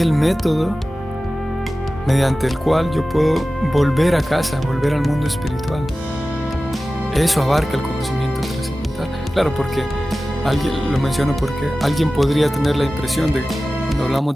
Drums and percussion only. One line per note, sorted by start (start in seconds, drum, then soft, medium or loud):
0.39 kick medium
0.39 floor tom medium
0.82 kick medium
0.82 floor tom medium
1.67 cross-stick medium
1.88 floor tom medium
2.09 floor tom medium
2.30 floor tom medium
2.51 kick medium
2.51 floor tom medium
3.36 cross-stick medium
3.78 floor tom medium
4.20 kick medium
4.20 snare soft
4.42 snare soft
4.62 high tom medium
4.84 high tom medium
5.05 mid tom medium
5.26 mid tom medium
5.47 floor tom medium
5.68 floor tom medium
5.89 kick loud
5.89 floor tom loud
5.89 crash medium
5.89 tambourine soft
6.52 floor tom medium
6.73 snare medium
6.73 tambourine medium
7.15 kick medium
7.15 floor tom medium
7.15 tambourine soft
7.58 kick medium
7.58 floor tom medium
7.58 tambourine soft
8.00 tambourine soft
8.43 snare loud
8.43 tambourine medium
8.85 kick loud
8.85 tambourine soft
9.27 floor tom loud
9.27 tambourine soft
9.69 tambourine soft
9.90 floor tom medium
10.11 snare medium
10.11 tambourine medium
10.53 floor tom medium
10.53 tambourine soft
10.96 floor tom medium
11.38 kick medium
11.38 tambourine soft
11.81 snare loud
11.81 tambourine medium
12.22 kick loud
12.22 tambourine soft
12.64 floor tom loud
12.64 tambourine soft
13.28 floor tom medium
13.49 snare medium
13.49 tambourine medium
13.91 kick medium
13.91 floor tom medium
13.91 tambourine soft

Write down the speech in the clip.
el método mediante el cual yo puedo volver a casa, volver al mundo espiritual. Eso abarca el conocimiento trascendental. Claro, porque alguien, lo menciono porque alguien podría tener la impresión de, cuando hablamos